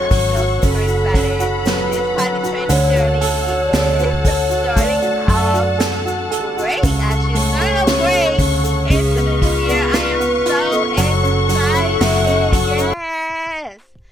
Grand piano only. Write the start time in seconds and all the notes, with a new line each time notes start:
Already playing: F#3 C#4 F#4
0.11 F#3
0.37 F#4
0.63 C#4
0.88 F#4
1.14 C#4
1.40 F#4
1.66 F#3
1.92 F#4
2.18 F#3
2.43 F#4
2.69 D3
2.95 F#4
3.21 A4
3.47 F#4
3.73 A4
3.99 F#4
4.25 A4
4.49 F#4
4.76 A3
5.02 F#4
5.28 A4
5.54 F#4
5.79 A4
6.05 F#4
6.31 A4
6.57 F#4
6.83 C#3
7.09 A4
7.34 A3
7.61 A4
7.87 C#3
8.12 A4
8.38 C#3
8.63 A4
8.90 C#3
9.17 B3
9.42 F4
9.69 B3
9.94 F4
10.20 B3
10.46 F4
10.72 B3
10.97 F#3
11.23 C#4
11.49 F#3
11.75 C#4
12.01 F#3
12.27 C#4
12.53 F#3
12.79 C#4